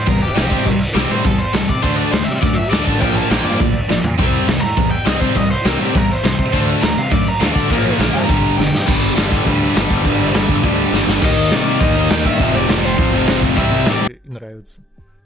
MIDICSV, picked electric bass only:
0, 0, Header, 1, 2, 480
1, 0, Start_track
1, 0, Tempo, 293542
1, 1081, Time_signature, 4, 2, 24, 8
1, 23017, End_track
2, 0, Start_track
2, 0, Title_t, "Picked electric bass"
2, 0, Program_c, 0, 34
2, 124, Note_on_c, 0, 40, 87
2, 441, Note_off_c, 0, 40, 0
2, 608, Note_on_c, 0, 36, 79
2, 764, Note_off_c, 0, 36, 0
2, 839, Note_on_c, 0, 48, 82
2, 998, Note_off_c, 0, 48, 0
2, 1080, Note_on_c, 0, 36, 98
2, 1399, Note_off_c, 0, 36, 0
2, 1546, Note_on_c, 0, 36, 93
2, 1710, Note_off_c, 0, 36, 0
2, 1810, Note_on_c, 0, 45, 85
2, 1966, Note_off_c, 0, 45, 0
2, 2044, Note_on_c, 0, 40, 94
2, 2361, Note_off_c, 0, 40, 0
2, 2518, Note_on_c, 0, 36, 83
2, 2678, Note_off_c, 0, 36, 0
2, 2769, Note_on_c, 0, 48, 86
2, 2926, Note_off_c, 0, 48, 0
2, 3000, Note_on_c, 0, 38, 100
2, 3319, Note_off_c, 0, 38, 0
2, 3476, Note_on_c, 0, 38, 94
2, 3637, Note_off_c, 0, 38, 0
2, 3720, Note_on_c, 0, 48, 90
2, 3880, Note_off_c, 0, 48, 0
2, 3964, Note_on_c, 0, 42, 99
2, 4282, Note_off_c, 0, 42, 0
2, 4450, Note_on_c, 0, 38, 84
2, 4607, Note_off_c, 0, 38, 0
2, 4692, Note_on_c, 0, 33, 90
2, 4848, Note_off_c, 0, 33, 0
2, 4931, Note_on_c, 0, 34, 101
2, 5247, Note_off_c, 0, 34, 0
2, 5403, Note_on_c, 0, 34, 92
2, 5562, Note_off_c, 0, 34, 0
2, 5641, Note_on_c, 0, 43, 84
2, 5801, Note_off_c, 0, 43, 0
2, 5891, Note_on_c, 0, 38, 93
2, 6207, Note_off_c, 0, 38, 0
2, 6352, Note_on_c, 0, 34, 80
2, 6515, Note_off_c, 0, 34, 0
2, 6599, Note_on_c, 0, 46, 88
2, 6760, Note_off_c, 0, 46, 0
2, 6849, Note_on_c, 0, 36, 95
2, 7165, Note_off_c, 0, 36, 0
2, 7319, Note_on_c, 0, 36, 94
2, 7479, Note_off_c, 0, 36, 0
2, 7576, Note_on_c, 0, 45, 85
2, 7731, Note_off_c, 0, 45, 0
2, 7807, Note_on_c, 0, 40, 91
2, 8124, Note_off_c, 0, 40, 0
2, 8286, Note_on_c, 0, 36, 91
2, 8444, Note_off_c, 0, 36, 0
2, 8521, Note_on_c, 0, 48, 88
2, 8680, Note_off_c, 0, 48, 0
2, 8759, Note_on_c, 0, 36, 95
2, 9078, Note_off_c, 0, 36, 0
2, 9237, Note_on_c, 0, 36, 93
2, 9398, Note_off_c, 0, 36, 0
2, 9481, Note_on_c, 0, 45, 84
2, 9640, Note_off_c, 0, 45, 0
2, 9729, Note_on_c, 0, 40, 95
2, 10044, Note_off_c, 0, 40, 0
2, 10193, Note_on_c, 0, 36, 87
2, 10354, Note_off_c, 0, 36, 0
2, 10440, Note_on_c, 0, 48, 94
2, 10599, Note_off_c, 0, 48, 0
2, 10682, Note_on_c, 0, 38, 104
2, 10999, Note_off_c, 0, 38, 0
2, 11164, Note_on_c, 0, 38, 97
2, 11321, Note_off_c, 0, 38, 0
2, 11398, Note_on_c, 0, 48, 90
2, 11557, Note_off_c, 0, 48, 0
2, 11639, Note_on_c, 0, 42, 98
2, 11956, Note_off_c, 0, 42, 0
2, 12116, Note_on_c, 0, 38, 94
2, 12276, Note_off_c, 0, 38, 0
2, 12353, Note_on_c, 0, 50, 94
2, 12594, Note_on_c, 0, 34, 104
2, 12618, Note_off_c, 0, 50, 0
2, 12913, Note_off_c, 0, 34, 0
2, 13064, Note_on_c, 0, 34, 94
2, 13227, Note_off_c, 0, 34, 0
2, 13316, Note_on_c, 0, 43, 91
2, 13475, Note_off_c, 0, 43, 0
2, 13560, Note_on_c, 0, 31, 101
2, 13877, Note_off_c, 0, 31, 0
2, 14038, Note_on_c, 0, 31, 87
2, 14196, Note_off_c, 0, 31, 0
2, 14268, Note_on_c, 0, 43, 94
2, 14430, Note_off_c, 0, 43, 0
2, 14523, Note_on_c, 0, 31, 99
2, 14686, Note_off_c, 0, 31, 0
2, 14750, Note_on_c, 0, 31, 90
2, 14918, Note_off_c, 0, 31, 0
2, 14992, Note_on_c, 0, 31, 93
2, 15159, Note_off_c, 0, 31, 0
2, 15236, Note_on_c, 0, 31, 90
2, 15401, Note_off_c, 0, 31, 0
2, 15479, Note_on_c, 0, 38, 96
2, 15809, Note_off_c, 0, 38, 0
2, 15955, Note_on_c, 0, 31, 89
2, 16120, Note_off_c, 0, 31, 0
2, 16198, Note_on_c, 0, 31, 91
2, 16362, Note_off_c, 0, 31, 0
2, 16436, Note_on_c, 0, 31, 104
2, 16601, Note_off_c, 0, 31, 0
2, 16669, Note_on_c, 0, 31, 93
2, 16836, Note_off_c, 0, 31, 0
2, 16906, Note_on_c, 0, 31, 93
2, 17074, Note_off_c, 0, 31, 0
2, 17147, Note_on_c, 0, 31, 97
2, 17315, Note_off_c, 0, 31, 0
2, 17389, Note_on_c, 0, 38, 97
2, 17722, Note_off_c, 0, 38, 0
2, 17857, Note_on_c, 0, 31, 91
2, 18028, Note_off_c, 0, 31, 0
2, 18113, Note_on_c, 0, 31, 94
2, 18279, Note_off_c, 0, 31, 0
2, 18352, Note_on_c, 0, 39, 104
2, 18559, Note_off_c, 0, 39, 0
2, 18587, Note_on_c, 0, 39, 93
2, 18796, Note_off_c, 0, 39, 0
2, 18838, Note_on_c, 0, 48, 93
2, 19250, Note_off_c, 0, 48, 0
2, 19308, Note_on_c, 0, 39, 99
2, 19724, Note_off_c, 0, 39, 0
2, 19788, Note_on_c, 0, 39, 93
2, 19997, Note_off_c, 0, 39, 0
2, 20033, Note_on_c, 0, 43, 99
2, 20240, Note_off_c, 0, 43, 0
2, 20271, Note_on_c, 0, 29, 106
2, 20479, Note_off_c, 0, 29, 0
2, 20518, Note_on_c, 0, 29, 88
2, 20723, Note_off_c, 0, 29, 0
2, 20748, Note_on_c, 0, 29, 98
2, 21165, Note_off_c, 0, 29, 0
2, 21228, Note_on_c, 0, 29, 99
2, 21437, Note_off_c, 0, 29, 0
2, 21455, Note_on_c, 0, 29, 102
2, 21670, Note_off_c, 0, 29, 0
2, 21706, Note_on_c, 0, 29, 89
2, 21916, Note_off_c, 0, 29, 0
2, 21956, Note_on_c, 0, 29, 96
2, 22162, Note_off_c, 0, 29, 0
2, 22190, Note_on_c, 0, 36, 104
2, 22399, Note_off_c, 0, 36, 0
2, 22428, Note_on_c, 0, 36, 85
2, 22638, Note_off_c, 0, 36, 0
2, 22675, Note_on_c, 0, 45, 102
2, 23017, Note_off_c, 0, 45, 0
2, 23017, End_track
0, 0, End_of_file